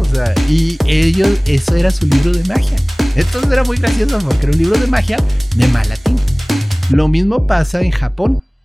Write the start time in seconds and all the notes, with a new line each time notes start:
0.04 snare, closed hi-hat, ride
0.15 closed hi-hat, open hi-hat, ride
0.26 closed hi-hat, mid tom, ride
0.36 kick, snare, closed hi-hat, ride
0.48 snare, closed hi-hat, ride
0.58 closed hi-hat, open hi-hat, ride
0.70 closed hi-hat, ride
0.80 kick, closed hi-hat, ride
0.92 closed hi-hat, ride
1.02 closed hi-hat, mid tom, open hi-hat, ride
1.14 snare, closed hi-hat, ride
1.24 kick, snare, closed hi-hat, ride
1.36 closed hi-hat, ride
1.46 closed hi-hat, mid tom, open hi-hat, ride
1.57 snare, closed hi-hat, ride
1.68 kick, closed hi-hat, ride
1.79 snare, closed hi-hat, ride
1.89 closed hi-hat, open hi-hat, ride
2.01 closed hi-hat, mid tom, ride
2.12 kick, snare, closed hi-hat, ride
2.23 snare, closed hi-hat, ride
2.34 closed hi-hat, open hi-hat, ride
2.45 closed hi-hat, ride
2.55 kick, closed hi-hat, ride
2.67 snare, closed hi-hat, ride
2.77 closed hi-hat, mid tom, open hi-hat, ride
2.88 snare, closed hi-hat, ride
2.99 kick, snare, closed hi-hat, ride
3.11 closed hi-hat, ride
3.21 snare, closed hi-hat, mid tom, open hi-hat, ride
3.27 snare, closed hi-hat
3.33 snare, closed hi-hat, ride
3.38 snare, closed hi-hat
3.43 kick, closed hi-hat, ride
3.54 snare, closed hi-hat, ride
3.65 closed hi-hat, open hi-hat, ride
3.76 closed hi-hat, mid tom, ride
3.87 kick, snare, closed hi-hat, ride
3.98 snare, closed hi-hat, ride
4.09 snare, closed hi-hat, open hi-hat, ride
4.20 closed hi-hat, ride
4.31 kick, snare, closed hi-hat, ride
4.42 closed hi-hat, ride
4.52 closed hi-hat, mid tom, open hi-hat, ride
4.64 snare, closed hi-hat, ride
4.74 kick, snare, closed hi-hat, ride
4.86 closed hi-hat, ride
4.96 closed hi-hat, mid tom, open hi-hat, ride
5.07 snare, closed hi-hat, ride
5.18 kick, closed hi-hat, ride
5.29 snare, closed hi-hat, ride
5.40 closed hi-hat, open hi-hat, ride
5.52 closed hi-hat, mid tom, ride
5.62 kick, snare, closed hi-hat, ride
5.73 snare, closed hi-hat, mid tom, ride
5.84 closed hi-hat, open hi-hat, ride
5.95 closed hi-hat, ride
6.06 kick, closed hi-hat, ride
6.17 snare, closed hi-hat, ride
6.28 closed hi-hat, mid tom, open hi-hat, high tom, ride
6.39 snare, closed hi-hat, ride
6.49 snare, closed hi-hat, mid tom, ride
6.61 closed hi-hat, mid tom, ride
6.70 snare, closed hi-hat, mid tom, open hi-hat, ride
6.83 snare, closed hi-hat, mid tom, ride
6.93 kick
7.37 kick
7.81 kick
8.25 kick